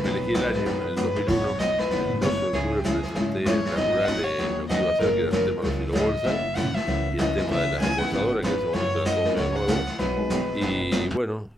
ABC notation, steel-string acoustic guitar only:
X:1
M:4/4
L:1/8
Q:"Swing" 1/4=193
K:B
V:1 name="Steel-string acoustic guitar"
[B,,D,F,B,DG] z [B,,D,F,B,DG] z [B,,D,F,B,DG] z [B,,D,F,B,DG] z | [B,DFc] z [B,DFc] z [B,DFc] z [B,DFc] z | [C,G,CEG] z [C,G,CEG] z [C,G,CEG] z [C,G,CEG] z | [D,F,B,DG] z [D,F,B,DG] z [D,F,B,DG] z [D,F,B,DG] z |
[F,A,CG] z [F,A,CG] z [F,A,CG] z [F,A,CG] z | [C,E,A,CF] z [C,E,A,CF] z [C,E,A,CF] z [C,E,A,CF] z | [C,E,B,CG] z [C,E,B,CG] z [C,E,B,CG] z [C,E,B,CG] z | [C,E,A,CF] z [C,E,A,CF] z [C,E,A,CF] z [C,E,A,CF] z |
[B,,D,F,B,DG] z [B,,D,F,B,DG] z [B,,D,F,B,DG] z [B,,D,F,B,DG] z |]